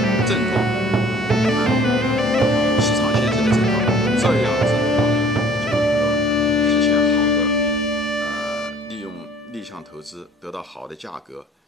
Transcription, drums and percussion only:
0.19 frame drum
0.56 frame drum
0.74 frame drum
0.93 frame drum
1.12 frame drum
1.30 frame drum
1.68 frame drum
2.41 frame drum
2.78 frame drum
3.14 frame drum
3.52 frame drum
3.88 frame drum
4.25 frame drum
4.61 frame drum
4.98 frame drum
5.36 frame drum
5.72 frame drum

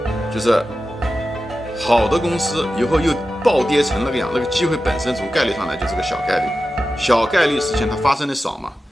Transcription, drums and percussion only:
0.06 bombo rim, bombo low
0.22 bombo rim
0.38 bombo rim
0.54 bombo rim
1.02 bombo rim, bombo low
1.34 bombo rim
1.50 bombo rim
1.98 bombo rim, bombo low
2.31 bombo rim
2.46 bombo rim
2.78 bombo rim
2.94 bombo rim, bombo low
3.27 bombo rim
3.42 bombo rim
3.75 bombo rim
3.91 bombo rim, bombo low
4.07 bombo rim
4.22 bombo rim
4.38 bombo rim
4.86 bombo rim, bombo low
5.19 bombo rim
5.33 bombo rim
5.82 bombo rim, bombo low
5.98 bombo rim
6.14 bombo rim
6.30 bombo rim
6.78 bombo rim, bombo low
7.11 bombo rim
7.26 bombo rim
7.74 bombo rim, bombo low
7.90 bombo rim
8.06 bombo rim

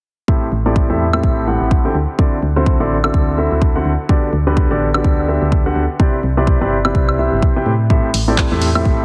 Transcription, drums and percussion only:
0.28 kick
0.76 kick
1.13 high woodblock
1.23 kick
1.71 kick
2.19 kick
2.66 kick
3.04 high woodblock
3.14 kick
3.62 kick
4.09 kick
4.57 kick
4.94 high woodblock
5.04 kick
5.52 kick
6.00 kick
6.47 kick
6.85 high woodblock
6.95 kick
7.09 high woodblock
7.42 kick
7.90 kick
8.14 open hi-hat
8.38 kick, clap
8.62 open hi-hat
8.75 high woodblock
8.85 kick

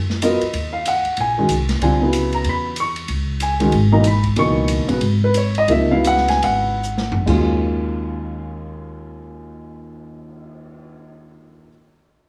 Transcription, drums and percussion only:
0.10 snare
0.22 hi-hat pedal, ride
0.41 ride
0.53 ride
0.85 hi-hat pedal, ride
1.05 ride
1.17 ride
1.49 hi-hat pedal, ride
1.69 snare, ride
1.82 ride
2.13 hi-hat pedal, ride
2.32 ride
2.44 ride
2.76 hi-hat pedal, ride
2.96 ride
3.08 ride
3.40 hi-hat pedal, ride
3.60 ride
3.72 ride
4.04 hi-hat pedal, ride
4.24 kick, ride
4.36 ride
4.68 hi-hat pedal, ride
4.89 ride
5.01 ride
5.34 hi-hat pedal, ride
5.55 ride
5.68 ride
6.04 hi-hat pedal, ride
6.17 snare
6.28 snare, ride
6.42 ride
6.83 hi-hat pedal
6.98 snare
7.12 floor tom
7.27 kick, crash
7.56 cymbal swell

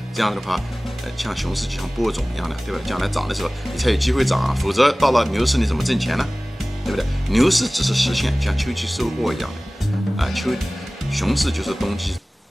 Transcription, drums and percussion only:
0.16 cross-stick, hi-hat pedal, ride
0.43 ride
0.57 ride
0.71 snare
0.85 snare
0.98 hi-hat pedal, ride
1.25 ride
1.39 ride
1.79 cross-stick, hi-hat pedal, ride
2.04 ride
2.18 ride
2.44 ride
2.58 hi-hat pedal, ride
2.73 snare
2.85 snare, ride
3.00 ride
3.39 cross-stick, hi-hat pedal, ride
3.65 snare, ride
3.79 ride
4.05 kick
4.20 hi-hat pedal, ride
4.46 ride
4.60 ride
5.00 hi-hat pedal, ride
5.26 ride
5.39 ride
5.80 hi-hat pedal, ride
6.06 snare, ride
6.20 ride
6.60 hi-hat pedal, ride
6.86 snare, ride
7.00 ride
7.26 ride
7.40 hi-hat pedal, ride
7.66 ride
7.80 ride
8.06 snare
8.20 hi-hat pedal, ride
8.46 ride
8.60 ride
9.00 hi-hat pedal, ride
9.25 snare
9.40 ride
9.80 hi-hat pedal, high tom
9.93 high tom
10.07 high tom
10.21 kick, crash
10.34 snare
10.47 snare
10.61 hi-hat pedal, ride
10.87 ride
11.01 ride
11.27 snare
11.41 hi-hat pedal, ride
11.66 snare
11.80 snare, ride
12.06 kick

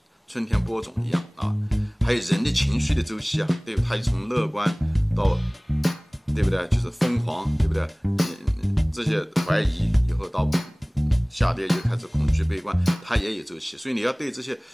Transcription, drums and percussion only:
0.53 kick, closed hi-hat
0.67 closed hi-hat
0.83 closed hi-hat
1.12 snare, closed hi-hat
1.41 closed hi-hat
1.71 kick, closed hi-hat
2.01 kick, closed hi-hat
2.31 snare, closed hi-hat
2.60 closed hi-hat
2.90 kick, closed hi-hat
3.04 closed hi-hat
3.19 closed hi-hat
3.48 snare, closed hi-hat
3.77 kick, closed hi-hat
3.92 closed hi-hat
4.07 kick, closed hi-hat
4.36 closed hi-hat
4.66 snare, closed hi-hat
4.95 kick, closed hi-hat
5.25 kick, crash
5.54 closed hi-hat
5.84 snare, clap, closed hi-hat, tambourine
6.13 closed hi-hat
6.28 closed hi-hat
6.42 kick, closed hi-hat
6.72 kick, closed hi-hat
7.01 snare, clap, closed hi-hat, tambourine
7.31 open hi-hat
7.60 kick, closed hi-hat
7.74 closed hi-hat
7.89 closed hi-hat
8.18 snare, clap, closed hi-hat, tambourine
8.47 kick, closed hi-hat
8.63 closed hi-hat
8.77 kick, closed hi-hat
9.06 closed hi-hat
9.36 snare, clap, closed hi-hat, tambourine
9.65 kick, open hi-hat
9.94 kick, closed hi-hat
10.09 closed hi-hat
10.23 closed hi-hat
10.52 snare, clap, closed hi-hat, tambourine
10.82 closed hi-hat
10.97 closed hi-hat
11.11 kick, closed hi-hat
11.40 kick, closed hi-hat
11.70 snare, clap, closed hi-hat, tambourine
11.99 open hi-hat
12.28 kick, closed hi-hat
12.43 closed hi-hat
12.57 closed hi-hat
12.86 snare, clap, closed hi-hat, tambourine
13.15 kick, closed hi-hat

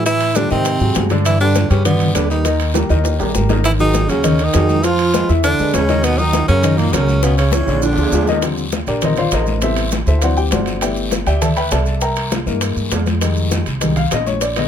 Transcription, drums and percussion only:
0.06 high bongo, high timbale, long guiro, maracas
0.20 high bongo, high conga, high timbale, maracas
0.35 high bongo, high conga, high timbale, low timbale, short guiro, maracas
0.50 high bongo, high conga, short guiro, maracas
0.65 high bongo, high conga, high timbale, long guiro, maracas
0.80 high conga, maracas
0.95 high bongo, low bongo, high conga, high timbale, low timbale, short guiro, maracas
1.10 high bongo, high conga, high timbale, short guiro, maracas
1.25 high bongo, high timbale, long guiro, maracas
1.40 high conga, maracas
1.55 high bongo, high conga, high timbale, low timbale, short guiro, maracas
1.71 high conga, high timbale, short guiro, maracas
1.85 high bongo, high conga, low conga, high timbale, long guiro, maracas
2.00 high conga, low conga, high timbale, maracas
2.15 high bongo, low bongo, high timbale, low timbale, short guiro, maracas
2.30 short guiro, maracas
2.45 high bongo, high conga, high timbale, long guiro, maracas
2.60 high bongo, high conga, high timbale, maracas
2.74 high bongo, high conga, high timbale, short guiro, maracas
2.89 high bongo, high conga, high timbale, short guiro, maracas
3.04 high bongo, high conga, high timbale, long guiro, maracas
3.19 high conga, low timbale, maracas
3.35 high bongo, low bongo, high conga, short guiro, maracas
3.49 high bongo, high conga, low timbale, short guiro, maracas
3.64 high bongo, high timbale, long guiro, maracas
3.79 high conga, maracas
3.93 high bongo, high conga, high timbale, low timbale, short guiro, maracas
4.09 high timbale, short guiro, maracas
4.24 high bongo, high conga, low conga, high timbale, long guiro, maracas
4.39 high timbale, maracas
4.54 high bongo, low bongo, high conga, high timbale, low timbale, short guiro, maracas
4.69 high conga, short guiro, maracas
4.83 high bongo, high conga, high timbale, long guiro, maracas
4.99 high bongo, high conga, high timbale, maracas
5.14 high bongo, high conga, high timbale, low timbale, short guiro, maracas
5.29 high bongo, high conga, short guiro, maracas
5.44 high bongo, high conga, high timbale, long guiro, maracas
5.59 high conga, maracas
5.73 high bongo, low bongo, high conga, high timbale, low timbale, short guiro, maracas
5.89 high bongo, high conga, high timbale, short guiro, maracas
6.04 high bongo, high conga, high timbale, long guiro, maracas
6.18 high conga, maracas
6.33 high bongo, high conga, high timbale, low timbale, short guiro, maracas
6.48 high conga, high timbale, short guiro, maracas
6.63 high bongo, high conga, low conga, high timbale, long guiro, maracas
6.77 high conga, low conga, high timbale, maracas
6.92 high bongo, low bongo, high conga, high timbale, low timbale, short guiro, maracas
7.07 high conga, short guiro, maracas
7.23 high bongo, high timbale, long guiro, maracas
7.37 high bongo, high conga, high timbale, maracas
7.52 high bongo, high conga, high timbale, short guiro, maracas
7.63 high conga, high timbale
7.68 short guiro, maracas
7.73 high timbale
7.82 high conga, high timbale, long guiro, maracas
7.93 low timbale
7.98 low bongo, high conga, maracas
8.03 low timbale
8.12 low bongo, high conga, low timbale, short guiro, maracas
8.23 low timbale
8.27 low bongo, high conga, short guiro, maracas
8.32 low timbale
8.42 high bongo, high conga, high timbale, long guiro, maracas
8.57 high conga, maracas
8.72 high bongo, high conga, high timbale, low timbale, short guiro, maracas
8.87 high conga, high timbale, short guiro, maracas
9.01 high bongo, high conga, low conga, high timbale, long guiro, maracas
9.16 high conga, low conga, high timbale, maracas
9.31 high bongo, low bongo, high timbale, low timbale, short guiro, maracas
9.47 high conga, short guiro, maracas
9.61 high bongo, high conga, high timbale, long guiro, maracas
9.76 high bongo, high conga, high timbale, maracas
9.91 high bongo, high conga, high timbale, low timbale, short guiro, maracas
10.07 high bongo, high conga, short guiro, maracas
10.22 high bongo, high conga, high timbale, long guiro, maracas
10.37 high conga, maracas
10.51 high bongo, low bongo, high conga, high timbale, low timbale, short guiro, maracas
10.66 high bongo, high conga, high timbale, short guiro, maracas
10.81 high bongo, high conga, high timbale, long guiro, maracas
10.97 high conga, maracas
11.11 high bongo, high conga, high timbale, low timbale, short guiro, maracas
11.27 high conga, high timbale, short guiro, maracas
11.42 high bongo, high conga, low conga, high timbale, long guiro, maracas
11.56 high timbale, maracas
11.71 high bongo, low bongo, high conga, high timbale, low timbale, short guiro, maracas
11.86 short guiro, maracas
12.01 high bongo, high conga, high timbale, long guiro, maracas
12.16 high bongo, high conga, high timbale, maracas
12.32 high bongo, high conga, high timbale, low timbale, short guiro, maracas
12.47 high bongo, high conga, short guiro, maracas
12.61 high bongo, high conga, high timbale, long guiro, maracas
12.77 high conga, maracas
12.91 high bongo, low bongo, high conga, high timbale, low timbale, short guiro, maracas
13.06 high bongo, high conga, high timbale, short guiro, maracas
13.21 high bongo, high timbale, long guiro, maracas
13.36 high conga, maracas
13.51 high bongo, high conga, high timbale, low timbale, short guiro, maracas
13.66 high conga, high timbale, short guiro, maracas
13.81 high bongo, high conga, low conga, high timbale, long guiro, maracas
13.96 high conga, low conga, high timbale, maracas
14.11 high bongo, low bongo, high conga, high timbale, low timbale, short guiro, maracas
14.26 high conga, short guiro, maracas
14.41 high bongo, high conga, high timbale, long guiro, maracas
14.56 high bongo, high conga, high timbale, maracas

